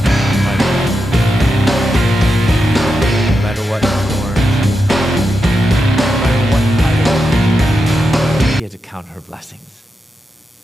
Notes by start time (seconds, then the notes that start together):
0.05 C1 C2 G2 C3, kick, crash
0.32 C1 C2 G2, open hi-hat
0.58 F1 F2 C3 F3, snare, open hi-hat
0.85 C1 C2 G2, open hi-hat
1.12 A#1 A#2 F3 A#3, kick, open hi-hat
1.39 C1 C2 G2 C3, kick, open hi-hat
1.67 snare, open hi-hat
1.94 A#1 A#2 F3 A#3, kick, open hi-hat
2.21 kick, open hi-hat
2.47 D#1 D#2 A#2 D#3, kick, open hi-hat
2.75 snare, open hi-hat
3.01 A#1 A#2 F3 A#3, kick, crash
3.28 C1 C2 G2, kick
3.56 open hi-hat
3.81 C1 C2 G2, snare, open hi-hat
4.09 C1 C2 G2, open hi-hat
4.36 C1 C2 G2 C3, kick, open hi-hat
4.62 C1 C2 G2, open hi-hat
4.89 F1 F2 C3 F3, snare, open hi-hat
5.16 C1 C2 G2, open hi-hat
5.43 A#1 A#2 F3 A#3, kick, open hi-hat
5.70 C1 C2 G2 C3, kick, snare, open hi-hat
5.98 snare, open hi-hat
6.24 A#1 A#2 F3 A#3, kick, open hi-hat
6.52 kick, open hi-hat
6.78 D#1 D#2 A#2 D#3, kick, open hi-hat
7.05 snare, open hi-hat
7.31 A#1 A#2 F3 A#3, kick, open hi-hat
7.58 D#1 D#2 A#2 D#3, kick, open hi-hat
7.86 snare, open hi-hat
8.13 snare, open hi-hat
8.39 C1 C2 G2 C3, kick, crash